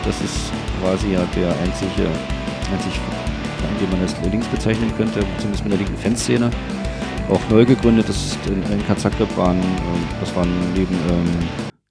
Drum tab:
CC |x---x---x---x---|x---x---x---x---|x---x---x-------|x---x---x---x---|
SD |--o---o---o---o-|--o---o---o---o-|--o---o---o-o-o-|--o---o---o---o-|
BD |o---o---o---o---|o---o---o---o---|o---o---o---o---|o---o---o--oo---|

CC |x---x---x---x---|x---x---x---x---|x---x---x---x---|x---x---x---x---|
SD |--o---o---o---o-|--o---o---o---o-|--o---o---o---o-|--o---o---o---o-|
BD |o---o---o--oo---|o---o---o--oo---|o---o---o--oo---|o---o---o--oo---|

CC |x---x---x---x---|
SD |--o---o---o---o-|
BD |o---o---o--oo---|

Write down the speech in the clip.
Das ist quasi ja der einzige, einzige Verein, den man als links bezeichnen könnte, zumindest mit der linken Fanszene. Auch neu gegründet. Das in Zagreb waren, das waren neben ähm,